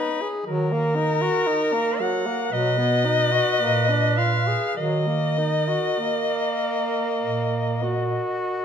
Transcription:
Already playing: D#4 B4
0.21 G#4
0.45 D#3 F#3 A#4
0.72 A#3
0.96 D#4
1.21 F#4
1.47 D#4
1.73 A#3
2.00 F#3 F#5
2.26 A#3
2.51 B2 F#3 B4 D#5
2.78 B3
3.05 D#4
3.32 F#4
3.59 A#2 A#3
3.89 D4
4.17 F4 F5
4.47 G#4
4.76 D#3 F#3 A#4 D#5
5.07 A#3
5.38 D#4
5.68 F#4
5.99 A#3
7.20 A#2
7.83 F#4

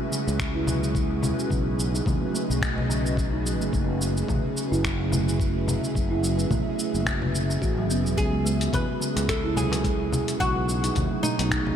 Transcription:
Already playing: C#4 F#4 G#4 B4 E5
0.11 C#3, cabasa
0.27 C#2, cabasa
0.39 finger snap, kick, cabasa
0.55 E4
0.67 F#3, low conga, cabasa
0.82 G#3, cabasa
0.94 G#3, kick, cabasa
1.23 low conga, cabasa
1.39 cabasa
1.50 B1 C#3, kick, cabasa
1.80 cabasa
1.94 D#4, cabasa
2.06 D#2 F#3, kick, low conga, cabasa
2.22 A3
2.27 D#5
2.34 A3, cabasa
2.50 B1, cabasa
2.62 finger snap, kick, cabasa
2.78 low conga
2.89 C#3, cabasa
3.06 cabasa
3.17 kick, cabasa
3.33 D#4
3.45 F#3, cabasa
3.61 F#1 A3, cabasa
3.73 F#1 A3, kick, cabasa
4.02 cabasa
4.17 cabasa
4.28 A1 C#3, kick, low conga, cabasa
4.57 cabasa
4.72 F#1 E4, cabasa
4.84 F#3, finger snap, kick, cabasa
4.99 A3
5.08 A3 E5, low conga
5.13 cabasa
5.29 cabasa
5.40 kick, cabasa
5.67 C#3, low conga, cabasa
5.84 cabasa
5.95 F#1, kick, cabasa
6.11 E4
6.23 F#3, cabasa
6.39 A3, cabasa
6.51 A1 A3, kick, low conga, cabasa
6.79 cabasa
6.94 F#1, cabasa
7.06 C#3, finger snap, kick, cabasa
7.22 low conga
7.35 cabasa
7.50 C#3, cabasa
7.62 A1 F#4, kick, cabasa
7.77 F#3
7.90 F#1 B3, cabasa
8.05 E1 F#3, cabasa
8.17 C#2 F#3 G#4, kick, closed hi-hat, cabasa
8.33 G#3
8.45 G#3, cabasa
8.61 closed hi-hat, cabasa
8.73 E2 B4, kick, closed hi-hat, low conga, cabasa
9.00 C#3, cabasa
9.16 C#2, closed hi-hat, darbuka tek, cabasa
9.29 A4, finger snap, kick, closed hi-hat, cabasa
9.44 E4
9.56 F#3 G#4, low conga, cabasa
9.72 G#3, closed hi-hat, darbuka ka, darbuka tek, cabasa
9.84 G#3, kick, closed hi-hat, cabasa
10.13 low conga, cabasa
10.28 closed hi-hat, darbuka ka, cabasa
10.40 B1 C#3 F#4, kick, closed hi-hat, cabasa
10.69 cabasa
10.83 D#4, closed hi-hat, cabasa
10.95 D#2 F#3, kick, closed hi-hat, low conga, cabasa
11.11 A3
11.23 A3 D#4, darbuka dum, cabasa
11.38 B1 D#5, closed hi-hat, darbuka ka, darbuka tek, cabasa
11.51 finger snap, kick, closed hi-hat, cabasa
11.67 low conga

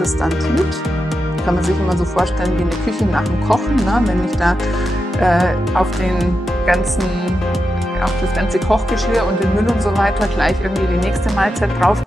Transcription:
Already playing: D#3 D#4 G4 A#4
0.05 D#2, kick, closed hi-hat
0.31 G3 A#3 D#4 G4 A#4, closed hi-hat
0.44 G3 A#3 D#4 G4 A#4
0.58 snare, clap, closed hi-hat
0.85 D#3 G3 A#3 D#4 G4 A#4, kick, closed hi-hat
1.11 G3 A#3 D#4 G4 A#4, kick, closed hi-hat
1.38 G3 A#3 D#4 G4 C5 F5, kick, closed hi-hat
1.52 D#2
1.64 G5, snare, clap, closed hi-hat
1.92 A#5, kick, closed hi-hat
2.18 G#1 G#3 C4 D#4 G#4 C5, kick, closed hi-hat
2.45 closed hi-hat
2.59 kick
2.72 snare, clap, closed hi-hat
2.99 G#2, kick, closed hi-hat
3.12 G#3 C4 D#4 G#4 D#5
3.26 kick, closed hi-hat
3.53 closed hi-hat
3.66 G#1
3.78 snare, clap, closed hi-hat
4.06 closed hi-hat
4.33 G#1 F4, kick, closed hi-hat
4.60 G#3 C4 D#4 G#4 C5, closed hi-hat
4.73 G#3 C4 D#4 G#4 C5
4.86 snare, clap, closed hi-hat
5.13 G#2 G#3 C4 D#4 G#4 C5, kick, closed hi-hat
5.40 G#3 C4 D#4 G#4 C5, kick, closed hi-hat
5.67 G#3 C4 D#4 G#4 C5, kick, closed hi-hat
5.80 G#1
5.93 snare, clap, closed hi-hat
6.21 kick, closed hi-hat
6.47 F1 F3 G#3 C4 F4 G4 G#4 C5 G5, kick, closed hi-hat
6.74 closed hi-hat
6.87 kick
7.01 snare, clap, closed hi-hat
7.28 F2, kick, closed hi-hat
7.41 C4 F4 G4 G#4 C5
7.55 kick, closed hi-hat
7.82 closed hi-hat
7.95 F1
8.07 snare, clap, closed hi-hat
8.35 closed hi-hat
8.62 F1, kick, closed hi-hat
8.88 C4 F4 G4 G#4 C5, closed hi-hat
9.02 C4 F4 G4 G#4 C5
9.15 snare, clap, closed hi-hat
9.42 F2 C4 F4 G4 G#4 C5, kick, closed hi-hat
9.68 C4 F4 G4 G#4 C5, kick, closed hi-hat
9.95 C4 F4 G4 G#4 C5, kick, closed hi-hat
10.09 F1
10.21 snare, clap, closed hi-hat
10.49 kick, closed hi-hat
10.76 A#1 C#3 A#3 C4 C#4 F4 A#4 C5, kick, closed hi-hat
11.02 closed hi-hat
11.16 kick
11.29 snare, clap, closed hi-hat
11.56 A#2, kick, closed hi-hat
11.69 C4 C#4 F4 A#4 C5
11.83 kick, closed hi-hat

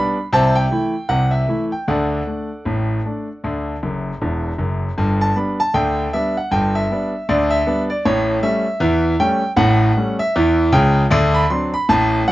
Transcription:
Already playing: G3 B3 D4 B5
0.33 C2 C3 C5 E5 A5
0.55 G5
0.71 E3 A3 E4
1.09 C2 C3 F#5
1.31 E5
1.48 E3 A3 E4
1.72 G5
1.88 D2 D3 A4 D5 F#5
2.27 A3 D4
2.65 A1 A2
3.06 A3 D4
3.44 D2 D3
3.83 F#1 F#2
4.22 E1 E2
4.58 F#1 F#2
4.98 G1 G2
5.21 A5
5.36 G3 B3 D4 B5
5.60 A5
5.74 D2 D3 G5
6.13 G3 B3 D4 E5
6.37 F#5
6.51 G1 G2 G5
6.75 E5
6.90 G3 B3 D4
7.29 D2 D3 D5
7.50 E5
7.67 G3 B3 D4
7.90 D5
8.05 A1 A2 C#5
8.43 G3 A3 C#4 E5
8.80 E2 E3
9.20 G3 A3 C#4 G5
9.56 A1 A2 F#5
9.97 G3 A3 C#4
10.19 E5
10.36 E2 E3
10.72 C#2 C#3 G5
11.11 D2 D3
11.34 B5
11.50 F#3 C4 D4 C6
11.74 B5
11.89 A1 A2 A5
12.28 F#3 C4 D4 F#5

